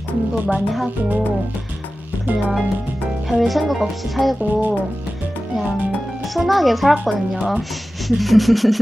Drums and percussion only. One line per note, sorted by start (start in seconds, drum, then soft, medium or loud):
0.08 high bongo medium
0.08 high conga soft
0.08 long guiro medium
0.08 maracas loud
0.23 high bongo soft
0.23 high conga soft
0.23 maracas soft
0.37 high bongo medium
0.37 high conga loud
0.37 short guiro medium
0.37 maracas soft
0.52 high bongo soft
0.52 high conga soft
0.52 low conga medium
0.52 short guiro medium
0.52 maracas medium
0.67 high bongo medium
0.67 high conga soft
0.67 low conga medium
0.67 long guiro medium
0.67 maracas medium
0.81 high bongo soft
0.81 high conga soft
0.81 maracas soft
0.96 high bongo soft
0.96 low bongo medium
0.96 short guiro medium
0.96 maracas soft
1.10 high conga medium
1.10 short guiro medium
1.10 maracas medium
1.25 high bongo medium
1.25 high conga soft
1.25 long guiro medium
1.25 maracas medium
1.40 high bongo soft
1.40 high conga soft
1.40 maracas soft
1.54 high bongo medium
1.54 high conga loud
1.54 short guiro medium
1.54 maracas soft
1.69 high bongo soft
1.69 high conga soft
1.69 short guiro medium
1.69 maracas medium
1.84 high bongo medium
1.84 high conga soft
1.84 long guiro medium
1.84 maracas medium
1.99 high bongo soft
1.99 high conga soft
1.99 maracas soft
2.13 high bongo soft
2.13 low bongo medium
2.13 high conga medium
2.13 short guiro medium
2.13 maracas soft
2.27 high conga medium
2.27 short guiro medium
2.27 maracas medium
2.42 high bongo medium
2.42 high conga soft
2.42 long guiro medium
2.42 maracas loud
2.57 high bongo soft
2.57 high conga soft
2.57 maracas soft
2.72 high bongo medium
2.72 high conga loud
2.72 short guiro medium
2.72 maracas soft
2.87 high bongo soft
2.87 high conga soft
2.87 low conga medium
2.87 short guiro medium
2.87 maracas medium
3.02 high bongo medium
3.02 high conga soft
3.02 long guiro medium
3.02 maracas medium
3.16 high bongo soft
3.16 high conga soft
3.16 maracas soft
3.30 high bongo soft
3.30 low bongo medium
3.30 high conga soft
3.30 short guiro medium
3.30 maracas soft
3.45 high conga medium
3.45 short guiro medium
3.45 maracas medium
3.60 high bongo medium
3.60 long guiro medium
3.60 maracas medium
3.75 high bongo soft
3.75 high conga soft
3.75 maracas soft
3.89 high bongo medium
3.89 high conga medium
3.89 short guiro medium
3.89 maracas soft
4.04 high bongo soft
4.04 high conga soft
4.04 short guiro medium
4.04 maracas medium
4.19 high bongo medium
4.19 high conga soft
4.19 long guiro medium
4.19 maracas medium
4.33 high bongo soft
4.33 high conga soft
4.33 maracas soft
4.48 high bongo soft
4.48 low bongo medium
4.48 high conga medium
4.48 short guiro medium
4.48 maracas soft
4.63 short guiro medium
4.63 maracas medium
4.77 high bongo medium
4.77 high conga soft
4.77 long guiro medium
4.77 maracas medium
4.92 high bongo soft
4.92 high conga soft
4.92 maracas soft
5.06 high bongo medium
5.06 high conga loud
5.06 short guiro medium
5.06 maracas soft
5.21 high bongo soft
5.21 high conga soft
5.21 low conga medium
5.21 short guiro medium
5.21 maracas medium
5.35 high bongo medium
5.35 high conga soft
5.35 long guiro medium
5.35 maracas medium
5.50 high bongo soft
5.50 high conga soft
5.50 maracas soft
5.65 high bongo soft
5.65 low bongo medium
5.65 high conga soft
5.65 short guiro medium
5.65 maracas soft
5.79 high conga medium
5.79 short guiro medium
5.79 maracas medium
5.94 high bongo medium
5.94 high conga soft
5.94 long guiro medium
5.94 maracas medium
6.09 high bongo soft
6.09 high conga soft
6.09 maracas soft
6.23 high bongo medium
6.23 high conga medium
6.23 short guiro medium
6.23 maracas soft
6.38 high bongo soft
6.38 high conga soft
6.38 short guiro medium
6.38 maracas medium
6.52 high bongo medium
6.52 high conga soft
6.52 long guiro medium
6.52 maracas medium
6.67 high bongo soft
6.67 high conga soft
6.67 maracas soft
6.82 high bongo soft
6.82 low bongo medium
6.82 high conga medium
6.82 short guiro medium
6.82 maracas soft
6.96 short guiro medium
6.96 maracas medium
7.11 high bongo medium
7.11 high conga soft
7.11 long guiro medium
7.11 maracas medium
7.26 high bongo soft
7.26 high conga soft
7.26 maracas soft
7.41 high bongo medium
7.41 high conga loud
7.41 short guiro medium
7.41 maracas soft
7.55 high bongo soft
7.55 high conga soft
7.55 low conga medium
7.55 short guiro medium
7.55 maracas medium
7.70 high bongo medium
7.70 high conga soft
7.70 low conga medium
7.70 long guiro medium
7.70 maracas medium
7.85 high bongo soft
7.85 high conga soft
7.85 maracas soft
7.98 high bongo soft
7.98 low bongo medium
7.98 high conga soft
7.98 short guiro medium
7.98 maracas soft
8.13 high conga medium
8.13 short guiro medium
8.13 maracas medium
8.28 high bongo medium
8.28 long guiro medium
8.28 maracas medium
8.43 high bongo soft
8.43 high conga soft
8.43 maracas soft